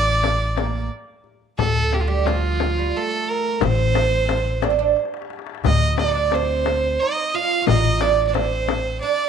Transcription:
Already playing: upright bass A1, oud D4, violin D5
0.23 darbuka tek, frame drum
0.56 oud A#3, darbuka tek, frame drum
0.91 darbuka ka
1.24 darbuka ka
1.59 upright bass D2, oud A3, violin A4, frame drum, darbuka dum
1.93 violin G4, darbuka tek, frame drum
2.00 violin F4
2.08 oud G3, violin G4
2.26 oud F3, violin F4, darbuka tek, frame drum
2.60 darbuka tek, frame drum
2.79 oud G3
2.96 oud A3, violin A4
3.28 violin A#4, darbuka ka
3.60 upright bass A1, oud C4, violin C5, darbuka dum, frame drum
3.70 oud C4
3.78 oud C4
3.86 oud C4
3.94 oud C4, darbuka tek, frame drum
4.00 oud C4
4.08 oud C4
4.17 oud C4
4.24 oud C4
4.28 oud C4, darbuka tek, frame drum
4.37 oud C4
4.44 oud C4
4.62 oud D4, darbuka tek, frame drum
4.70 oud C4
4.79 oud D4
4.96 darbuka tek
5.05 darbuka ka
5.14 darbuka tek
5.22 darbuka ka
5.30 darbuka tek
5.39 darbuka ka
5.47 darbuka tek
5.55 darbuka ka
5.64 upright bass D2, oud D#4, violin D#5, darbuka dum, frame drum
5.98 oud D4, violin D5, darbuka tek, frame drum
6.08 oud D#4
6.15 oud D4
6.31 oud C4, violin C5, darbuka tek, frame drum
6.66 darbuka tek, frame drum
7.00 oud D#4, violin D#5
7.33 oud F4, violin F5, darbuka ka
7.62 oud F4
7.67 upright bass A1, oud D#4, violin D#5, darbuka dum, frame drum
8.01 oud D4, violin D5, darbuka tek, frame drum
8.27 oud D4, violin D5
8.34 oud C4, violin C5, darbuka tek, frame drum
8.68 darbuka tek, frame drum
9.01 oud D4, violin D5, darbuka ka

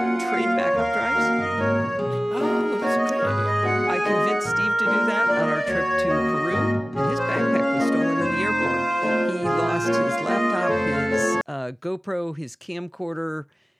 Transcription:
Already playing: steel-string acoustic guitar F#3 A#3 C#4 F4, accordion F4 F#5
0.31 steel-string acoustic guitar F#3 A#3, accordion F5
0.35 steel-string acoustic guitar C#4 F4
0.57 accordion C#5
0.74 upright bass D#2, accordion A#4 F5
1.14 steel-string acoustic guitar F#3 A#3 C#4 D#4
1.38 upright bass F#1, accordion D#5
1.57 upright bass G#1, steel-string acoustic guitar F#3 A#3 C#4 D#4, accordion C#5
1.80 upright bass A#1
1.98 upright bass B1, accordion G#4
2.38 steel-string acoustic guitar F#3 A#3 B3 D#4, accordion A#4
2.64 accordion A#4
2.81 steel-string acoustic guitar F#3 A#3 B3 D#4, accordion F#4 C#5
2.98 accordion D#5
3.10 accordion C#5
3.18 upright bass G#1, accordion A#4
3.22 accordion G#4 B4
3.46 accordion D#5
3.63 steel-string acoustic guitar F#3 G#3 B3 D#4, accordion F#5
3.87 accordion G#5
4.04 steel-string acoustic guitar F#3 G#3 B3 D#4, accordion D#5
4.27 accordion F#5
4.44 upright bass A#1, accordion A#4
4.84 steel-string acoustic guitar F3 G#3 A#3 D4, accordion A#4
5.08 accordion A#4
5.25 steel-string acoustic guitar F3 G#3 A#3 D4, accordion D5
5.41 accordion D#5
5.54 accordion D5
5.67 upright bass D#2, accordion F#4 C#5
6.08 steel-string acoustic guitar D#3 F#3 A#3 C#4, accordion D#5
6.51 upright bass G#1, steel-string acoustic guitar D#3 F#3 A#3 C#4
6.74 upright bass A#1
6.93 upright bass A#1, accordion C#4 G#4
7.18 accordion C5
7.34 steel-string acoustic guitar F3 G#3 A#3 C#4, accordion C#5
7.60 accordion F5
7.78 steel-string acoustic guitar F3 G#3 A#3 C#4, accordion D#5
7.85 accordion D#5
7.91 accordion D#5
8.00 accordion C#5
8.13 accordion F4
8.19 upright bass F1, accordion D#4 C5
8.59 steel-string acoustic guitar F3 A3 C4 D#4, accordion F4
9.02 steel-string acoustic guitar F3 A3 C4 D#4
9.42 upright bass A#1, accordion F4 G#4
9.66 accordion C5
9.84 steel-string acoustic guitar G#3 A#3 C#4 F4, accordion C#5
10.07 accordion F5
10.26 steel-string acoustic guitar G#3 A#3 C#4 F4, accordion D#5
10.60 accordion C#5
10.69 upright bass F1, accordion A4 C5
10.92 accordion F5
11.10 steel-string acoustic guitar F3 A3 C4 F4, accordion C#5
11.34 upright bass C2

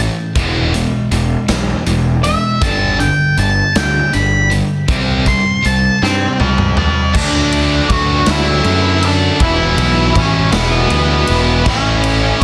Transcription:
Already playing: distorted electric guitar A2
0.00 distorted electric guitar E3
0.36 picked electric bass E1, distorted electric guitar E2 B2 E3 G#3 B3, kick, closed hi-hat
0.74 distorted electric guitar E2 B2 E3 G#3, closed hi-hat
1.11 picked electric bass E1, distorted electric guitar E2 B2 E3 G#3, closed hi-hat
1.48 picked electric bass B1, distorted electric guitar E2 B2 E3 G#3, snare, closed hi-hat
1.86 picked electric bass E1, distorted electric guitar E2 B2 E3 G#3, closed hi-hat
2.24 distorted electric guitar E2 B2 E3 G#3, lead electric guitar E5, closed hi-hat
2.62 picked electric bass G1, distorted electric guitar G2 D3 G3, lead electric guitar A5, kick, closed hi-hat
3.00 distorted electric guitar G2 D3, lead electric guitar G5, closed hi-hat
3.37 picked electric bass G1, distorted electric guitar G2 D3, lead electric guitar A5, closed hi-hat
3.75 picked electric bass D2, distorted electric guitar G2 D3, lead electric guitar G5, snare, closed hi-hat
4.13 picked electric bass G1, distorted electric guitar G2 D3, lead electric guitar B5, closed hi-hat
4.50 distorted electric guitar G2 D3, closed hi-hat
4.88 picked electric bass C2, distorted electric guitar C3 G3 C4, kick, closed hi-hat
5.25 distorted electric guitar C3 G3, lead electric guitar C6, kick, closed hi-hat
5.63 picked electric bass C2, distorted electric guitar C3 G3, lead electric guitar A5, closed hi-hat
6.02 picked electric bass G2, distorted electric guitar C3 G3, lead electric guitar C4 C5 C6, snare
6.40 picked electric bass C#2, distorted electric guitar C3 G3, lead electric guitar A5, high tom
6.58 mid tom
6.77 distorted electric guitar C3 G3, lead electric guitar A5, mid tom
7.14 picked electric bass D2, distorted electric guitar D3 F#3 A3 D4, lead electric guitar D4 D5, kick, crash
7.51 distorted electric guitar F#3 A3 D4, ride
7.89 picked electric bass D2, lead electric guitar F#4 F#5, kick, ride
8.26 picked electric bass D2, distorted electric guitar D3 F#3 A3 D4, lead electric guitar E4 E5, snare, ride
8.64 picked electric bass F#2, distorted electric guitar D3 F#3 A3, ride
8.68 distorted electric guitar D4
9.02 distorted electric guitar F#3 A3 D4, lead electric guitar D4 D5, ride
9.39 picked electric bass E1, distorted electric guitar E2 B2 E3 G#3 B3, lead electric guitar E4 E5, kick, ride
9.43 distorted electric guitar E4
9.78 picked electric bass B1, distorted electric guitar G#3 B3 E4, ride
10.15 picked electric bass A1, lead electric guitar C#4 C#5, kick, ride
10.52 picked electric bass E1, distorted electric guitar B2 G#3 B3 E4, lead electric guitar B3 B4, snare, ride
10.56 distorted electric guitar E2 E3
10.90 picked electric bass D2, distorted electric guitar E3 G#3 B3, ride
10.94 distorted electric guitar E4
11.27 picked electric bass E1, distorted electric guitar B3 E4, ride
11.32 distorted electric guitar G#3
11.66 picked electric bass A1, distorted electric guitar A2 E3 A3 C#4 E4, lead electric guitar C#4 C#5, kick, crash
12.03 distorted electric guitar A3 C#4 E4, ride

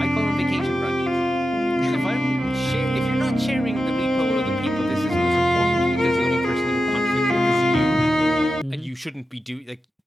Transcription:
Already playing: grand piano F2 C3, cello D4
0.17 grand piano G#3
0.40 grand piano C4
0.61 grand piano F4, cello G4
0.85 grand piano C4
1.06 cello F4, grand piano F4
1.30 grand piano C4
1.53 grand piano G#3
1.76 grand piano C3
1.96 grand piano G#3, cello D4
2.21 grand piano C3
2.42 grand piano C2, cello C4
2.65 grand piano G2
2.87 grand piano A#3
3.11 grand piano C4
3.31 cello A#3, grand piano D#4
3.54 grand piano C4
3.76 cello C4, grand piano D#4
3.99 grand piano C4
4.22 grand piano A#3
4.45 grand piano G2
4.66 grand piano A#3, cello D#4
4.88 grand piano G2
5.12 grand piano F2, cello F4
5.33 grand piano C3
5.56 grand piano G#3
5.77 grand piano C4
5.98 grand piano F4, cello A#4
6.21 grand piano C4
6.44 grand piano F4, cello G#4
6.66 grand piano C4
6.88 grand piano G#3
7.09 grand piano C3
7.30 grand piano G#3, cello F4
7.52 grand piano C3
7.74 grand piano D#2, cello D#4
7.98 grand piano A#2
8.20 grand piano A#3
8.42 grand piano D#4

